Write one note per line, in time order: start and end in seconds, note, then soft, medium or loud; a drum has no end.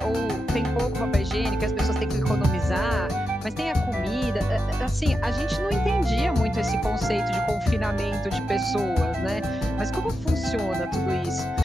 0.00 0.39 A1 medium
0.00 0.46 E3 medium
0.00 0.44 G3 medium
0.00 0.45 C4 medium
0.00 0.45 E4 medium
0.00 0.14 C5 soft
0.00 0.14 E5 soft
0.00 0.15 G5 medium
0.00 pandeiro soft
0.00 tamborim medium
0.00 shaker soft
0.14 0.30 A4 medium
0.14 0.30 C5 medium
0.14 0.29 E5 medium
0.14 0.28 G5 medium
0.14 pandeiro medium
0.14 shaker medium
0.30 0.47 C5 soft
0.30 0.46 E5 soft
0.30 0.46 G5 soft
0.30 pandeiro medium
0.30 tamborim medium
0.30 shaker medium
0.30 surdo soft
0.48 0.76 D2 medium
0.48 1.11 D3 medium
0.48 0.93 A3 medium
0.48 0.93 C4 medium
0.48 0.63 D4 medium
0.48 0.93 F#4 medium
0.48 0.63 A4 medium
0.48 0.64 C5 medium
0.48 0.64 F#5 medium
0.48 pandeiro medium
0.48 tamborim medium
0.48 shaker medium
0.48 surdo medium
0.65 0.78 A4 soft
0.65 0.78 C5 soft
0.65 0.79 F#5 soft
0.65 pandeiro soft
0.65 tamborim medium
0.65 shaker soft
0.65 surdo soft
0.79 1.08 A1 medium
0.79 pandeiro medium
0.79 tamborim medium
0.79 shaker medium
0.95 1.24 A3 medium
0.95 1.24 C4 medium
0.95 1.24 F#4 medium
0.95 1.28 A4 medium
0.95 1.28 C5 medium
0.95 1.27 F#5 medium
0.95 pandeiro medium
0.95 shaker medium
1.14 1.69 A1 loud
1.14 1.76 A2 soft
1.14 pandeiro medium
1.14 shaker medium
1.14 surdo loud
1.30 1.58 A3 medium
1.30 1.58 C4 medium
1.30 1.59 F#4 medium
1.30 1.44 A4 soft
1.30 1.44 C5 soft
1.30 1.45 F#5 soft
1.30 pandeiro soft
1.30 tamborim medium
1.30 shaker soft
1.45 1.77 D4 soft
1.45 1.77 A4 soft
1.45 1.77 C5 soft
1.45 1.78 F#5 medium
1.45 pandeiro medium
1.45 tamborim medium
1.45 shaker medium
1.60 1.73 A3 medium
1.60 1.73 C4 medium
1.60 1.73 F#4 medium
1.60 pandeiro medium
1.60 shaker medium
1.60 surdo soft
1.78 2.07 D2 medium
1.78 2.41 D3 medium
1.78 2.23 A3 medium
1.78 2.23 C4 medium
1.78 1.94 D4 medium
1.78 2.23 F#4 medium
1.78 1.94 A4 medium
1.78 1.94 C5 medium
1.78 1.94 F#5 medium
1.78 pandeiro medium
1.78 tamborim medium
1.78 shaker medium
1.78 surdo medium
1.95 2.09 A4 soft
1.95 2.09 C5 soft
1.95 2.10 F#5 soft
1.95 pandeiro soft
1.95 tamborim medium
1.95 shaker soft
2.10 2.40 C2 medium
2.10 muted cavaquinho stroke soft
2.10 pandeiro medium
2.10 shaker medium
2.25 2.54 A3 medium
2.25 2.54 C4 medium
2.25 2.55 F#4 medium
2.25 2.42 A4 medium
2.25 2.42 C5 medium
2.25 2.42 F#5 medium
2.25 surdo loud
2.25 pandeiro medium
2.25 shaker medium
2.25 surdo soft
2.43 2.74 B1 medium
2.43 3.06 A2 medium
2.43 2.59 D4 medium
2.43 2.59 A4 medium
2.43 2.59 C5 medium
2.43 3.13 D5 medium
2.43 2.59 F#5 medium
2.43 surdo loud
2.43 pandeiro medium
2.43 shaker medium
2.43 surdo loud
2.60 3.05 A3 medium
2.60 3.05 C4 medium
2.60 3.05 F#4 medium
2.60 2.74 A4 soft
2.60 2.75 C5 soft
2.60 2.75 F#5 soft
2.60 pandeiro soft
2.60 shaker soft
2.60 surdo medium
2.75 3.06 A1 medium
2.75 2.91 D4 medium
2.75 2.90 A4 medium
2.75 2.89 C5 medium
2.75 2.88 F#5 medium
2.75 pandeiro medium
2.75 shaker medium
2.90 3.07 A4 soft
2.90 3.07 C5 soft
2.90 3.07 F#5 soft
2.90 pandeiro medium
2.90 shaker medium
2.90 surdo medium
3.09 3.65 G1 medium
3.09 3.72 G3 medium
3.09 3.29 D4 medium
3.09 3.24 F#4 soft
3.09 3.29 F#4 medium
3.09 3.25 G4 soft
3.09 3.25 B4 soft
3.09 3.29 B4 medium
3.09 3.25 D5 soft
3.09 3.27 F#5 loud
3.09 pandeiro medium
3.09 shaker medium
3.09 surdo soft
3.26 3.41 G4 medium
3.26 3.41 B4 medium
3.26 3.41 D5 medium
3.26 3.35 G5 medium
3.26 pandeiro soft
3.26 shaker soft
3.26 surdo soft
3.41 3.72 D4 medium
3.41 3.72 F#4 medium
3.41 3.73 B4 medium
3.41 muted cavaquinho stroke soft
3.41 pandeiro medium
3.41 shaker medium
3.56 3.73 G4 medium
3.56 3.73 B4 medium
3.56 3.72 D5 medium
3.56 3.95 F#5 medium
3.56 pandeiro medium
3.56 shaker medium
3.75 4.16 G1 medium
3.75 4.37 D3 soft
3.75 3.90 F#4 soft
3.75 3.90 G4 soft
3.75 3.91 B4 soft
3.75 3.91 D5 soft
3.75 pandeiro medium
3.75 shaker medium
3.75 surdo loud
3.92 4.02 D4 medium
3.92 4.03 F#4 medium
3.92 4.22 G4 medium
3.92 4.03 B4 medium
3.92 4.21 B4 medium
3.92 4.21 D5 medium
3.92 4.08 E5 medium
3.92 pandeiro soft
3.92 shaker soft
4.06 4.34 D4 medium
4.06 4.34 F#4 medium
4.06 4.34 B4 medium
4.06 4.72 D5 medium
4.06 pandeiro medium
4.06 surdo soft
4.22 4.36 G1 medium
4.22 4.38 G4 soft
4.22 4.38 B4 medium
4.22 4.38 D5 medium
4.22 pandeiro medium
4.22 shaker medium
4.22 surdo soft
4.39 4.82 G1 medium
4.39 5.02 G3 medium
4.39 5.00 D4 medium
4.39 5.00 F#4 medium
4.39 4.55 F#4 soft
4.39 4.56 G4 soft
4.39 5.00 B4 medium
4.39 4.56 B4 soft
4.39 4.56 D5 soft
4.39 pandeiro medium
4.39 shaker medium
4.39 surdo medium
4.57 4.72 G4 soft
4.57 4.72 B4 medium
4.57 4.72 D5 medium
4.57 pandeiro soft
4.57 shaker soft
4.72 4.87 F#4 medium
4.72 4.87 G4 medium
4.72 4.87 B4 medium
4.72 4.87 D5 medium
4.72 pandeiro medium
4.72 shaker medium
4.87 5.01 G1 medium
4.87 muted cavaquinho stroke soft
4.87 pandeiro medium
4.87 shaker medium
4.87 surdo soft
5.05 5.61 G1 medium
5.05 5.67 D3 soft
5.05 5.65 D4 medium
5.05 5.65 F#4 medium
5.05 5.66 B4 medium
5.05 5.73 D5 medium
5.05 pandeiro medium
5.05 shaker medium
5.05 surdo loud
5.23 5.36 G4 medium
5.23 5.37 B4 medium
5.23 5.37 D5 medium
5.23 pandeiro soft
5.23 shaker soft
5.37 5.52 F#4 soft
5.37 5.52 G4 soft
5.37 5.52 B4 soft
5.37 5.51 D5 soft
5.37 pandeiro medium
5.37 shaker medium
5.52 5.69 G4 soft
5.52 5.69 B4 medium
5.52 5.68 D5 medium
5.52 pandeiro medium
5.52 shaker medium
5.52 surdo soft
5.70 6.26 B1 medium
5.70 6.33 B2 medium
5.70 5.98 A3 medium
5.70 5.98 D4 medium
5.70 5.86 F4 soft
5.70 5.98 F4 medium
5.70 5.86 A4 soft
5.70 5.86 B4 soft
5.70 5.86 D5 medium
5.70 5.90 F#5 loud
5.70 pandeiro medium
5.70 shaker medium
5.70 surdo medium
5.88 6.02 A4 medium
5.88 6.03 B4 medium
5.88 6.02 D5 medium
5.88 6.03 G5 medium
5.88 pandeiro soft
5.88 shaker soft
5.88 surdo soft
6.02 6.46 A3 medium
6.02 6.46 D4 medium
6.02 6.47 F4 medium
6.02 6.34 F5 medium
6.02 muted cavaquinho stroke soft
6.02 pandeiro medium
6.02 shaker medium
6.18 6.35 A4 medium
6.18 6.34 B4 medium
6.18 6.34 D5 medium
6.18 pandeiro medium
6.18 shaker medium
6.36 6.78 B1 medium
6.36 6.98 B2 medium
6.36 6.51 F4 soft
6.36 6.52 A4 soft
6.36 6.52 B4 soft
6.36 6.52 D5 soft
6.36 6.52 F5 medium
6.36 pandeiro medium
6.36 shaker medium
6.36 surdo loud
6.53 6.96 A3 medium
6.53 6.96 D4 medium
6.53 6.96 F4 medium
6.53 6.83 A4 medium
6.53 6.83 B4 medium
6.53 6.81 D5 medium
6.53 6.70 F5 medium
6.53 pandeiro soft
6.53 shaker soft
6.67 6.83 G5 medium
6.67 pandeiro medium
6.67 shaker medium
6.67 surdo soft
6.82 6.97 A1 medium
6.82 7.00 A4 soft
6.82 6.99 B4 soft
6.82 6.99 D5 medium
6.82 6.99 F#5 medium
6.82 pandeiro medium
6.82 shaker medium
6.82 surdo soft
7.01 7.42 A#1 medium
7.01 7.63 A#2 soft
7.01 7.43 G#3 soft
7.01 7.16 D4 soft
7.01 7.43 D4 medium
7.01 7.44 G4 medium
7.01 7.16 A#4 soft
7.01 7.68 F5 loud
7.01 7.17 F5 medium
7.01 7.17 G#5 soft
7.01 pandeiro medium
7.01 shaker medium
7.01 surdo medium
7.18 7.32 A#4 medium
7.18 7.33 F5 medium
7.18 7.33 G#5 medium
7.18 pandeiro soft
7.18 shaker soft
7.33 7.46 D4 medium
7.33 7.47 A#4 medium
7.33 7.47 F5 medium
7.33 7.47 G#5 medium
7.33 pandeiro medium
7.33 shaker medium
7.47 7.62 A#1 medium
7.47 muted cavaquinho stroke soft
7.47 pandeiro medium
7.47 shaker medium
7.47 surdo soft
7.66 8.21 G#1 medium
7.66 8.28 F3 soft
7.66 8.26 G#3 soft
7.66 8.27 D4 medium
7.66 8.27 G4 medium
7.66 8.31 D5 medium
7.66 pandeiro medium
7.66 shaker medium
7.66 surdo loud
7.83 7.96 A#4 medium
7.83 7.97 F5 medium
7.83 7.97 G#5 medium
7.83 pandeiro soft
7.83 shaker soft
7.97 8.13 D4 soft
7.97 8.12 A#4 soft
7.97 8.11 F5 soft
7.97 8.10 G#5 soft
7.97 pandeiro medium
8.11 8.29 A#4 medium
8.11 8.29 F5 medium
8.11 8.28 G#5 medium
8.11 pandeiro soft
8.11 shaker medium
8.11 surdo soft
8.30 8.87 A1 medium
8.30 8.93 A2 medium
8.30 8.42 G3 medium
8.30 8.43 C4 medium
8.30 8.43 E4 medium
8.30 8.46 A4 soft
8.30 8.46 C5 soft
8.30 8.46 E5 soft
8.30 8.37 F#5 loud
8.30 8.46 G5 medium
8.30 pandeiro medium
8.30 shaker medium
8.30 surdo medium
8.47 8.59 G3 medium
8.47 8.59 C4 medium
8.47 8.59 E4 medium
8.47 8.60 C5 soft
8.47 8.61 E5 medium
8.47 8.61 G5 medium
8.47 8.80 G5 medium
8.47 pandeiro soft
8.47 shaker soft
8.47 surdo soft
8.61 8.94 G3 medium
8.61 8.94 C4 medium
8.61 8.94 E4 medium
8.61 muted cavaquinho stroke soft
8.61 pandeiro medium
8.61 shaker medium
8.76 8.94 C5 soft
8.76 8.94 E5 medium
8.76 9.16 F#5 medium
8.76 8.94 G5 medium
8.76 pandeiro medium
8.76 shaker medium
8.95 9.38 A1 medium
8.95 9.58 E3 medium
8.95 9.11 A4 soft
8.95 9.12 C5 soft
8.95 9.12 E5 soft
8.95 9.12 G5 soft
8.95 pandeiro medium
8.95 shaker medium
8.95 surdo loud
9.13 9.41 G3 soft
9.13 9.41 C4 medium
9.13 9.41 E4 medium
9.13 9.43 C5 medium
9.13 9.42 E5 medium
9.13 9.28 E5 medium
9.13 9.41 G5 medium
9.13 pandeiro soft
9.13 shaker soft
9.28 9.90 D5 medium
9.28 pandeiro medium
9.28 shaker medium
9.28 surdo soft
9.42 9.58 A1 medium
9.42 9.55 G3 medium
9.42 9.56 C4 medium
9.42 9.56 E4 medium
9.42 9.60 C5 soft
9.42 9.59 E5 medium
9.42 9.59 G5 medium
9.42 pandeiro medium
9.42 shaker medium
9.42 surdo soft
9.61 10.03 A1 medium
9.61 10.24 A2 medium
9.61 10.22 G3 medium
9.61 10.22 C4 medium
9.61 10.22 E4 medium
9.61 9.76 A4 soft
9.61 9.77 C5 soft
9.61 9.77 E5 soft
9.61 9.76 G5 soft
9.61 pandeiro medium
9.61 shaker medium
9.61 surdo medium
9.78 9.92 C5 medium
9.78 9.92 E5 medium
9.78 9.93 G5 medium
9.78 pandeiro soft
9.78 shaker soft
9.92 10.07 A4 medium
9.92 10.07 C5 medium
9.92 10.07 E5 medium
9.92 10.08 G5 medium
9.92 pandeiro medium
9.92 shaker medium
10.08 10.23 A1 medium
10.08 muted cavaquinho stroke soft
10.08 pandeiro medium
10.08 shaker medium
10.08 surdo soft
10.27 10.82 A1 medium
10.27 10.89 E3 soft
10.27 10.87 G3 soft
10.27 10.87 C4 medium
10.27 10.88 E4 medium
10.27 10.88 E5 medium
10.27 pandeiro medium
10.27 shaker medium
10.27 surdo medium
10.43 10.57 C5 soft
10.43 10.57 E5 medium
10.43 10.58 G5 medium
10.43 pandeiro soft
10.43 shaker soft
10.58 10.74 A4 soft
10.58 10.73 C5 soft
10.58 10.73 E5 soft
10.58 10.71 G5 soft
10.58 pandeiro medium
10.73 10.90 C5 soft
10.73 10.90 E5 medium
10.73 10.89 G5 medium
10.73 pandeiro medium
10.73 shaker medium
10.73 surdo soft
10.86 10.96 G#5 medium
10.91 11.47 F#1 medium
10.91 11.54 F#3 medium
10.91 11.11 C4 medium
10.91 11.11 E4 medium
10.91 11.07 F#4 soft
10.91 11.07 A4 soft
10.91 11.12 A4 medium
10.91 11.07 C5 soft
10.91 11.07 E5 medium
10.91 11.25 F#5 medium
10.91 pandeiro medium
10.91 shaker medium
10.91 surdo medium
11.08 11.22 A4 medium
11.08 11.22 C5 medium
11.08 11.22 E5 medium
11.08 pandeiro soft
11.08 shaker soft
11.08 surdo soft
11.22 11.55 C4 medium
11.22 11.55 E4 medium
11.22 11.55 A4 medium
11.22 11.63 F#5 medium
11.22 muted cavaquinho stroke soft
11.22 pandeiro medium
11.22 shaker medium
11.38 11.55 A4 medium
11.38 11.55 C5 medium
11.38 11.55 E5 medium
11.38 pandeiro medium
11.38 shaker medium
11.57 11.63 F#1 medium
11.57 11.63 F#3 medium
11.57 11.63 F#4 soft
11.57 11.63 A4 soft
11.57 11.63 C5 soft
11.57 11.63 E5 soft
11.57 pandeiro medium
11.57 shaker medium
11.57 surdo medium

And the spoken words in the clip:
ou tem pouco papel higiênico, as pessoas têm que economizar, mas tem a comida. É, assim, a gente não entendia muito esse conceito de confinamento de pessoas, né? Mas como funciona tudo isso?